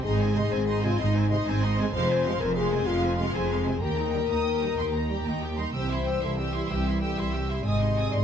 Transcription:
0.04 G#1 G#2 D#4 G#4 D#5 C6
0.19 C4 C5 G#5
0.35 C3 G#3 D#4 G#4 D#5 C6
0.51 G#1 G#2 C4 C5 G#5
0.67 D#4 D#5 C6
0.82 C3 G#3 C4 F4 C5 G#5
0.98 G#1 G#2 D#4 D#5 C6
1.14 C4 C5 G#5
1.30 C3 G#3 D#4 D#5 C6
1.46 G#1 G#2 C4 C5 G#5
1.62 D#4 D#5 C6
1.77 C3 G#3 C4 C5 G#5
1.93 F1 F2 G#3 C5 F5 C6
2.09 C4 C5 G#5
2.24 C3 G#3 F5 C6
2.40 F1 F2 C4 A#4 C5 G#5
2.55 G#3 G#4 F5 C6
2.71 C3 G#3 C4 C5 G#5
2.86 F1 F2 G#3 F4 F5 C6
3.02 C4 C5 G#5
3.17 C3 G#3 F5 C6
3.34 F1 F2 C4 G#4 C5 G#5
3.49 G#3 F5 C6
3.65 C3 G#3 C4 C5 G#5
3.80 D#2 G4 A#4 G5 A#5
3.96 D#4 G5 A#5
4.12 D#3 G3 G4 G5 A#5
4.29 D#2 D#4 A#5 D#6
4.44 G4 G5
4.60 D#3 G3 D#4 A#5
4.77 D#2 G4 G5 C6
4.93 D#4 A#5
5.09 D#3 G3 G4 G5
5.25 D#2 D#4 G5 A#5
5.42 G4 G5
5.57 D#3 G3 D#4 A#5 C6
5.73 C2 E3 G3 G4 C5 G5 E6
5.89 E4 E5 C6
6.05 G4 G5 E6
6.21 C2 E4 A4 E5 C6
6.38 G4 G5 E6
6.52 E4 E5 C6
6.69 C2 E4 G4 G5 E6
6.85 E4 E5 C6
7.01 G4 A4 G5 E6
7.17 C2 E4 G4 E5 C6
7.33 G4 G5 E6
7.48 E4 E5 C6
7.65 G#1 G#2 C3 G#3 C4 D#5 G#5 D#6
7.80 D#4 D#5 C6
7.96 C4 G#5 D#6
8.11 G#1 G#2 D#4 D5 D#5 C6

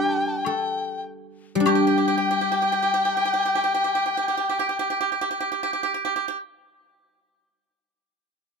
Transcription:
Already playing: G3 D4 G4 G5
0.09 A5
0.17 G5
0.27 A5
0.38 G5
0.45 A4, high woodblock
1.55 G3
1.60 D4
1.66 G4 G5, high woodblock
1.75 G4
1.87 G4
1.98 G4
2.08 G4
2.18 G4
2.31 G4
2.41 G4
2.52 G4
2.62 G4
2.72 G4
2.82 G4
2.94 G4
3.05 G4
3.17 G4
3.25 G4
3.34 G4
3.45 G4
3.55 G4
3.64 G4
3.74 G4
3.84 G4
3.95 G4
4.06 G4
4.17 G4
4.28 G4
4.37 G4
4.49 G4
4.59 G4
4.69 G4
4.79 G4
4.90 G4
5.01 G4
5.12 G4
5.21 G4
5.31 G4
5.40 G4
5.52 G4
5.63 G4
5.73 G4
5.83 G4
5.94 G4
6.05 G4
6.16 G4
6.28 G4

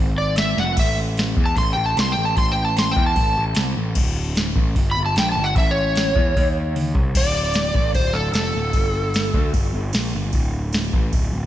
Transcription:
Already playing: G#1
0.18 D5
0.36 E5, snare, open hi-hat
0.57 F1 F#5, snare
0.77 A1 E5, kick, crash
1.17 snare, open hi-hat
1.37 E2, kick
1.46 A5
1.56 A1 C6, kick, open hi-hat
1.73 A1 G5
1.86 A5
1.97 C2 C6, snare, open hi-hat
2.12 G5
2.17 A1
2.25 A5
2.37 A1 C6, kick, open hi-hat
2.52 G5
2.65 A5
2.77 C6, snare, open hi-hat
2.91 G5
2.96 E2, kick
3.06 A5
3.16 A1, kick, open hi-hat
3.38 A1
3.55 C2, snare, open hi-hat
3.77 A1
3.95 D1, kick, crash
4.35 snare, open hi-hat
4.56 A1, kick
4.76 G1, kick, open hi-hat
4.91 B5
4.97 G1
5.06 A5
5.16 A#1 G5, snare, open hi-hat
5.32 A5
5.36 G1
5.44 F#5
5.56 A1 E5, kick, open hi-hat
5.71 C#5
5.96 snare, open hi-hat
6.15 E2, kick
6.36 D#2, kick, open hi-hat
6.76 open hi-hat, high tom
6.95 C2, kick
7.15 D1 D5, kick, crash
7.54 snare, crash
7.75 A1, kick
7.94 D1 C5, kick, crash
8.13 D1 A4
8.33 F1 A4, snare, crash
8.55 D1
8.73 G1, kick, crash
9.14 snare, crash
9.34 D2, kick
9.54 G1, kick, crash
9.74 G1
9.93 A#1, snare, crash
10.15 G1
10.33 D1, kick, crash
10.73 snare, crash
10.93 A1, kick
11.13 D1, kick, crash
11.33 D1

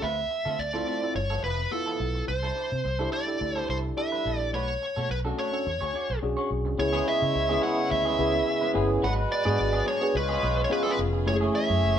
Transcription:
0.02 D2 A3 C4 F4 B4 E5
0.17 muted clean electric guitar stroke
0.30 muted clean electric guitar stroke
0.45 D3 A3 C4 F4 A4
0.58 D2 D5, muted clean electric guitar stroke
0.73 A3 C4 E4 F4 A4
0.86 A3 C4 F4 A4
1.02 C4 E4 F4 A4, muted clean electric guitar stroke
1.15 G1 C#5, muted clean electric guitar stroke
1.30 F3 B3 E4 A4
1.43 F1 F3 B3 E4 B4
1.58 muted clean electric guitar stroke
1.71 B3 E4 F4 A4, muted clean electric guitar stroke
1.86 F3 B3 E4 A4
2.00 B1, muted clean electric guitar stroke
2.14 muted clean electric guitar stroke
2.28 C2 C5, muted clean electric guitar stroke
2.43 G3 D4 E4 A4
2.56 G3 D4 E4 A4
2.71 C3, muted clean electric guitar stroke
2.84 C2, muted clean electric guitar stroke
2.99 G3 D4 E4 G4 A4
3.12 G3 D4 E4 A4 D5
3.27 D4 E4 G4 A4, muted clean electric guitar stroke
3.40 D2, muted clean electric guitar stroke
3.56 G3 D4 E4 A4 C5
3.68 C2 G3 D4 E4 A4 C5
3.84 muted clean electric guitar stroke
3.97 D4 E4 G4 A4 E5, muted clean electric guitar stroke
4.12 G3 D4 E4 B4
4.25 A#1 G3 D4 E4 A4
4.38 D5, muted clean electric guitar stroke
4.53 B1 A3 D4 F#4 B4 C#5
4.69 muted clean electric guitar stroke
4.81 muted clean electric guitar stroke
4.96 B2 A3 D4 F#4 A4
5.10 B1 B4, muted clean electric guitar stroke
5.25 A3 C#4 D4 F#4 A4
5.37 A3 D4 F#4 A4 C#5
5.52 C#4 D4 F#4 A4, muted clean electric guitar stroke
5.66 E2, muted clean electric guitar stroke
5.81 D2 D4 F#4 G#4 C#5
5.94 D4 F#4 G#4 D5
6.09 B1, muted clean electric guitar stroke
6.22 B1 C#4 D4 F#4 G#4, muted clean electric guitar stroke
6.37 D4 F#4 G#4 C#5
6.50 B1, muted clean electric guitar stroke
6.65 C2, muted clean electric guitar stroke
6.78 C#2 C#3 G#3 B3 C#4 E4 G#4 B4 C#5, muted clean electric guitar stroke
6.93 G#3 B3 E4 G#4
7.06 G#3 B3 E4 G#4 E5
7.21 C#3, muted clean electric guitar stroke
7.34 C#2, muted clean electric guitar stroke
7.49 G#3 B3 C#4 E4 G#4
7.62 G#3 B3 E4 G#4 F#5
7.78 muted clean electric guitar stroke
7.90 D2 E5, muted clean electric guitar stroke
8.05 G#3 B3 E4 G#4
8.18 C#2 G#3 B3 C#4 E4 G#4
8.34 muted clean electric guitar stroke
8.46 muted clean electric guitar stroke
8.61 G#3 B3 E4 B4
8.74 G1 G#3 B3 C#4 E4 G#4
8.90 muted clean electric guitar stroke
9.02 G#1 F#3 G#3 B3 D4 F#4 B4 F#5
9.18 muted clean electric guitar stroke
9.30 D5, muted clean electric guitar stroke
9.45 G#2 F#3 B3 D4 F#4 G#4
9.58 G#1, muted clean electric guitar stroke
9.73 F#3 B3 D4 G#4
9.86 F#3 B3 D4 G#4 C#5
10.01 B3 D4 F#4 G#4, muted clean electric guitar stroke
10.14 C#2 C#3 G#3 C#4 F4 G#4 B4 C#5, muted clean electric guitar stroke
10.29 G#3 B3 F4 G#4
10.42 B1 G#3 B3 F4 B4
10.57 muted clean electric guitar stroke
10.64 C#5
10.70 B3 C#4 F4 G#4 B4, muted clean electric guitar stroke
10.83 B3 F4 G#4 A4
10.87 G#3 B4
10.98 F1, muted clean electric guitar stroke
11.13 muted clean electric guitar stroke
11.26 F#1 F#3 A3 C#4 E4 G4 G#4 C#5, muted clean electric guitar stroke
11.34 G#4
11.41 E3 A3 C#4 G#4
11.54 E3 A3 C#4 G#4 E5
11.69 F#2, muted clean electric guitar stroke
11.82 F#1, muted clean electric guitar stroke

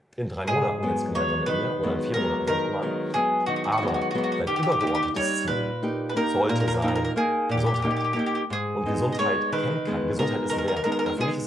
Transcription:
0.47 G#2 G#4
0.83 F#3 G#3 B3
1.15 F#3 G#3 B3 C#5
1.46 D#3 B4
1.83 F#3 G#3 B3
2.14 F#3 G#3 B3 A#4
2.47 D#3 A#4
2.82 F#3 G#3 B3
3.14 F#3 G#3 B3 G#4
3.46 D#3 F#4
3.56 F#4
3.64 F#4
3.72 F#4
3.78 F#4
3.82 F#3 G#3 B3
3.88 F#4
3.94 F#4
4.02 F#4
4.11 F#3 F#4
4.15 G#3 B3 F#4
4.24 F#4
4.32 F#4
4.47 D#3 G4
4.56 G4
4.63 G4
4.72 G4
4.81 A#3 D#4 G4
4.87 G4
4.95 G4
5.03 G4
5.15 G3 D#4 G4 C#5
5.48 A#2 B4
5.83 A#3 D#4 G4
6.10 B4
6.16 A#3 D#4 G4 A#4
6.49 A#2 A#4
6.60 A#4
6.68 A#4
6.74 A#4
6.82 A#3 D#4 A#4 G5
6.88 A#4
6.96 A#4
7.05 A#4
7.16 A#3 D#4 G#4 A#4
7.49 A#2 G4
7.57 G4
7.66 G4
7.74 G4
7.82 A#3 D#4 G4
7.91 G4
7.97 G4
8.05 G4
8.13 A#3 D#4 G4
8.19 G4
8.26 G4
8.35 G4
8.50 G#2 G#4
8.86 G#3 B3 D#4
9.12 D#5
9.19 G#3 B3 D#4 C#5
9.52 D#3 B4
9.87 G#3 B3 D#4
10.19 G#3 B3 D#4 A#4
10.50 D#3 A#4
10.58 A#4
10.68 A#4
10.77 A#4
10.84 G#3 B3 D#4 A#4
10.92 A#4
10.99 A#4
11.06 A#4
11.18 G#3 B3 D#4 G#4

